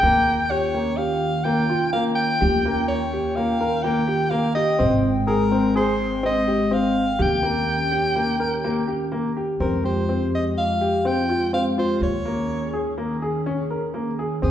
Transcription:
0.00 2.38 D#2 medium
0.00 0.34 A#3 medium
0.00 4.77 C#4 medium
0.00 0.52 G5 loud
0.04 4.77 D#3 medium
0.04 4.77 F4 medium
0.04 7.16 G5 medium
0.51 0.66 G4 medium
0.51 0.99 C#5 medium
0.74 0.90 A#3 medium
0.97 1.29 G4 medium
0.97 1.46 F5 medium
1.44 1.61 A#3 medium
1.44 1.92 G5 medium
1.70 1.85 F4 medium
1.93 2.24 A#3 medium
1.93 2.04 F5 medium
2.15 2.84 G5 medium
2.41 4.77 D#2 medium
2.41 2.57 G4 medium
2.65 2.97 A#3 medium
2.88 3.37 C#5 medium
3.13 3.29 G4 medium
3.36 3.53 A#3 medium
3.36 3.84 F5 medium
3.60 3.76 A#4 medium
3.83 4.00 A#3 medium
3.83 4.31 G5 loud
4.08 4.24 G4 medium
4.30 4.47 A#3 medium
4.30 4.54 F5 medium
4.55 4.71 G4 medium
4.55 4.97 D#5 medium
4.79 7.15 G#1 medium
4.79 7.17 G#3 medium
4.79 5.11 C4 medium
4.79 7.17 C4 medium
5.27 5.43 G#4 medium
5.27 5.72 A#4 medium
5.52 5.67 C4 medium
5.76 6.07 G#4 medium
5.76 6.21 C5 medium
6.23 6.39 C4 medium
6.23 6.75 D#5 medium
6.48 6.63 G4 medium
6.71 7.03 C4 medium
6.71 7.23 F5 medium
7.19 9.56 D#2 medium
7.19 9.57 D#3 medium
7.19 9.57 C#4 medium
7.19 7.35 G4 medium
7.19 9.57 G4 medium
7.19 9.13 G5 medium
7.43 7.74 A#3 medium
7.91 8.07 G4 medium
8.16 8.31 A#3 medium
8.40 8.55 A#4 medium
8.64 8.80 A#3 medium
8.88 9.04 G4 medium
9.12 9.28 A#3 medium
9.37 9.52 G4 medium
9.59 11.97 F2 medium
9.59 11.98 G#3 medium
9.59 9.76 C4 medium
9.59 11.98 F4 medium
9.59 11.98 G4 medium
9.59 9.83 A#4 medium
9.84 10.00 G4 medium
9.84 10.29 C5 medium
10.09 10.40 C4 medium
10.35 10.45 D#5 medium
10.58 11.09 F5 medium
10.81 10.97 G4 medium
11.05 11.21 C4 medium
11.05 11.53 G5 medium
11.29 11.45 F4 medium
11.53 11.69 C4 medium
11.53 11.65 F5 medium
11.78 12.09 F4 medium
11.78 12.00 C5 medium
12.01 14.38 D#2 medium
12.01 14.40 D#3 medium
12.01 14.40 C#4 medium
12.01 14.40 G#4 medium
12.01 12.94 C#5 medium
12.25 12.57 A#3 medium
12.73 12.89 G#4 medium
12.98 13.13 A#3 medium
13.22 13.38 G#4 medium
13.46 13.62 C#4 medium
13.70 13.86 A#4 medium
13.94 14.10 A#3 medium
14.19 14.34 G#4 medium
14.42 14.50 F2 medium
14.42 14.50 G#3 medium
14.42 14.50 C4 medium
14.42 14.50 F4 medium
14.42 14.50 G4 medium
14.42 14.50 G#4 medium

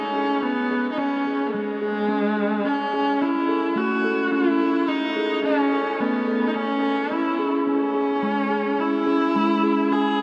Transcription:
0.00 0.15 C#4 medium
0.00 0.44 C#4 medium
0.15 0.43 G#4 medium
0.42 0.91 B3 medium
0.42 0.70 C#4 medium
0.71 0.98 G#4 medium
0.92 0.99 D#4 medium
0.98 1.49 C#4 medium
0.98 1.26 C#4 medium
1.27 1.54 G#4 medium
1.47 1.54 A3 soft
1.53 2.67 G#3 medium
1.53 1.82 G#3 medium
1.82 2.09 G#4 medium
2.08 2.36 C#4 medium
2.37 2.65 G#4 medium
2.64 2.92 C#4 medium
2.64 3.23 C#4 medium
2.93 3.21 G#4 medium
3.22 3.49 C#4 medium
3.22 3.79 E4 medium
3.49 3.76 A4 medium
3.76 4.04 A3 medium
3.76 4.32 F#4 medium
4.04 4.32 A4 medium
4.32 4.60 C#4 medium
4.32 4.90 E4 medium
4.61 4.88 A4 medium
4.88 5.16 C#4 medium
4.88 5.44 D#4 medium
5.16 5.44 G#4 medium
5.43 5.71 C#4 medium
5.43 6.01 C#4 medium
5.72 5.99 A4 medium
6.00 6.28 A3 medium
6.00 6.49 B3 medium
6.28 6.55 A4 medium
6.47 6.56 D#4 medium
6.54 7.13 C#4 medium
6.54 6.83 C#4 medium
6.83 7.11 A4 medium
7.12 7.39 C#4 medium
7.12 7.53 E4 medium
7.39 7.67 G#4 medium
7.67 7.95 C#4 medium
7.67 8.81 C#4 medium
7.94 8.22 G#4 medium
8.23 8.51 G#3 medium
8.50 8.78 G#4 medium
8.79 9.06 C#4 medium
8.79 9.93 E4 medium
9.06 9.30 C#4 medium
9.06 9.35 G#4 medium
9.35 9.80 G#3 medium
9.35 9.63 C#4 medium
9.63 9.91 G#4 medium
9.91 10.19 C#4 medium
9.91 10.22 G#4 medium

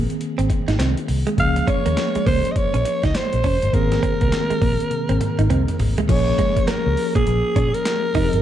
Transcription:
0.00 1.34 D#3 medium
0.00 1.34 A#3 medium
0.00 1.34 C4 medium
0.00 1.35 G#4 medium
0.10 closed hi-hat medium
0.21 closed hi-hat medium
0.38 0.48 G#1 medium
0.38 0.46 C4 medium
0.38 closed hi-hat medium
0.50 muted clean electric guitar stroke soft
0.50 kick medium
0.50 closed hi-hat medium
0.68 0.77 G#1 medium
0.68 0.76 D#4 medium
0.68 snare medium
0.68 closed hi-hat medium
0.79 0.94 C2 medium
0.79 0.91 C4 medium
0.79 snare loud
0.79 clap loud
0.79 closed hi-hat medium
0.97 closed hi-hat medium
1.08 1.23 C2 medium
1.08 muted clean electric guitar stroke soft
1.08 open hi-hat medium
1.27 1.34 G#3 medium
1.27 closed hi-hat medium
1.37 1.61 C#2 loud
1.37 3.69 F3 medium
1.37 3.69 A#3 medium
1.37 3.70 C#4 medium
1.37 3.70 G#4 medium
1.37 1.71 F5 loud
1.37 kick loud
1.37 closed hi-hat medium
1.56 muted clean electric guitar stroke soft
1.56 closed hi-hat medium
1.67 1.80 C#4 medium
1.67 2.27 C#5 medium
1.67 kick loud
1.67 closed hi-hat medium
1.86 1.95 D#2 medium
1.86 1.93 A#3 medium
1.86 closed hi-hat medium
1.97 muted clean electric guitar stroke soft
1.97 snare loud
1.97 clap medium
1.97 closed hi-hat medium
2.15 2.23 G#3 medium
2.15 muted fingered electric bass stroke soft
2.15 closed hi-hat medium
2.26 2.41 C#2 medium
2.26 2.39 A#3 medium
2.26 2.53 C5 loud
2.26 kick loud
2.26 open hi-hat medium
2.45 closed hi-hat medium
2.51 2.59 D#5 medium
2.56 3.06 C#5 loud
2.56 kick medium
2.56 closed hi-hat medium
2.74 2.83 A#1 medium
2.74 2.82 C#4 medium
2.74 closed hi-hat medium
2.85 muted clean electric guitar stroke soft
2.85 closed hi-hat medium
3.03 3.12 C#2 medium
3.03 3.11 D#4 medium
3.03 3.17 D#5 medium
3.03 kick medium
3.03 snare medium
3.03 closed hi-hat medium
3.15 3.75 C5 medium
3.15 snare loud
3.15 clap medium
3.15 closed hi-hat medium
3.33 3.42 A#1 medium
3.33 closed hi-hat medium
3.44 3.58 F1 medium
3.44 3.56 C#4 medium
3.44 kick medium
3.44 open hi-hat medium
3.62 3.71 G1 medium
3.62 closed hi-hat medium
3.73 3.96 G#1 loud
3.73 6.04 D#3 medium
3.73 6.05 A#3 medium
3.73 6.05 C4 medium
3.73 6.06 G#4 medium
3.73 5.80 A#4 loud
3.73 kick loud
3.73 closed hi-hat medium
3.92 muted clean electric guitar stroke soft
3.92 snare medium
3.92 closed hi-hat medium
4.03 4.15 C4 medium
4.03 kick medium
4.03 closed hi-hat medium
4.21 4.30 C2 medium
4.21 4.29 A#3 medium
4.21 kick loud
4.21 closed hi-hat medium
4.32 muted clean electric guitar stroke medium
4.32 snare loud
4.32 clap medium
4.32 closed hi-hat medium
4.50 4.58 G#3 medium
4.50 muted fingered electric bass stroke soft
4.50 closed hi-hat medium
4.62 4.76 A#1 medium
4.62 4.74 A#3 medium
4.62 kick loud
4.62 open hi-hat medium
4.80 closed hi-hat medium
4.91 closed hi-hat medium
4.91 high tom medium
5.09 5.18 G#1 medium
5.09 5.17 C4 medium
5.09 closed hi-hat medium
5.09 high tom medium
5.21 muted clean electric guitar stroke soft
5.21 closed hi-hat medium
5.21 mid tom medium
5.39 5.47 G#1 medium
5.39 5.46 D#4 medium
5.39 closed hi-hat medium
5.39 mid tom medium
5.50 5.64 C2 medium
5.50 5.62 C4 medium
5.50 closed hi-hat medium
5.50 mid tom medium
5.68 closed hi-hat medium
5.68 mid tom medium
5.79 5.94 G#1 medium
5.79 muted clean electric guitar stroke soft
5.79 floor tom loud
5.79 open hi-hat medium
5.98 6.06 G#3 medium
5.98 closed hi-hat medium
5.98 floor tom medium
6.08 6.32 A#1 loud
6.08 8.10 F3 medium
6.08 6.21 F3 medium
6.08 8.11 A#3 medium
6.08 8.11 C#4 medium
6.08 8.11 G#4 medium
6.08 6.69 C#5 loud
6.08 kick loud
6.08 closed hi-hat medium
6.08 crash medium
6.38 6.51 G#3 medium
6.38 kick medium
6.38 closed hi-hat medium
6.57 muted clean electric guitar stroke soft
6.57 muted fingered electric bass stroke medium
6.57 kick loud
6.57 closed hi-hat medium
6.68 6.80 A#3 medium
6.68 7.15 A#4 medium
6.68 muted fingered electric bass stroke soft
6.68 snare loud
6.68 clap medium
6.68 closed hi-hat medium
6.86 6.95 C#2 medium
6.86 muted clean electric guitar stroke soft
6.97 open hi-hat medium
7.15 7.24 A#1 medium
7.15 7.23 A#3 medium
7.15 7.76 G#4 medium
7.15 kick medium
7.15 closed hi-hat medium
7.27 7.41 A#1 loud
7.27 closed hi-hat medium
7.56 7.70 A#2 loud
7.56 7.68 C#4 medium
7.56 kick medium
7.56 closed hi-hat medium
7.74 8.42 A#4 loud
7.74 closed hi-hat medium
7.85 snare loud
7.85 clap loud
7.85 closed hi-hat medium
8.14 8.29 F1 medium
8.14 8.42 F3 medium
8.14 8.42 C4 medium
8.14 8.27 D#4 medium
8.14 8.42 D#4 medium
8.14 8.24 G4 medium
8.14 kick medium
8.14 open hi-hat medium
8.23 8.42 G#4 medium
8.33 8.42 G1 medium
8.33 closed hi-hat medium

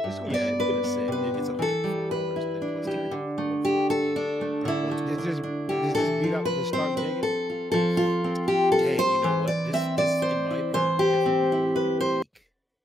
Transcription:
0.00 1.59 G2 medium
0.00 0.32 E5 loud
0.30 0.83 B3 soft
0.30 1.10 D5 medium
0.60 1.10 B4 medium
0.84 1.57 B3 soft
1.08 1.34 C3 medium
1.12 1.62 B4 medium
1.34 1.58 D3 medium
1.59 3.11 E3 medium
1.59 2.11 A4 medium
1.84 3.09 G3 medium
2.11 2.87 B4 medium
2.36 3.14 E4 soft
2.62 4.16 D4 soft
2.87 3.13 G4 soft
3.11 4.63 D3 medium
3.38 4.41 A3 medium
3.65 3.90 G4 medium
3.90 4.67 A4 medium
4.16 4.67 D4 medium
4.41 4.91 A3 soft
4.65 5.69 D3 medium
4.65 6.23 E4 medium
4.91 6.19 A3 medium
5.18 5.42 D4 soft
5.43 6.19 D4 soft
5.69 5.97 D3 medium
5.69 5.94 G4 medium
5.95 6.23 E3 medium
5.95 6.45 A4 loud
6.24 7.72 F3 medium
6.45 6.72 B4 loud
6.73 8.24 C4 medium
6.73 6.97 C5 medium
6.97 7.22 B4 loud
7.23 7.70 A4 medium
7.50 7.71 F4 soft
7.72 9.24 F3 medium
7.72 8.47 A4 loud
7.97 8.98 F4 loud
8.24 9.50 C4 medium
8.48 8.71 G4 medium
8.72 8.98 A4 loud
8.99 9.47 C5 loud
9.24 10.72 E3 medium
9.47 9.73 D5 loud
9.73 11.25 C4 medium
9.73 9.98 E5 loud
9.98 10.75 D5 loud
10.22 10.73 C5 medium
10.51 10.73 E4 soft
10.74 12.22 E3 medium
10.74 11.51 C5 loud
10.99 12.22 G4 loud
11.26 12.22 C4 medium
11.52 12.22 E4 soft
11.76 12.00 B4 medium
12.01 12.22 C5 loud

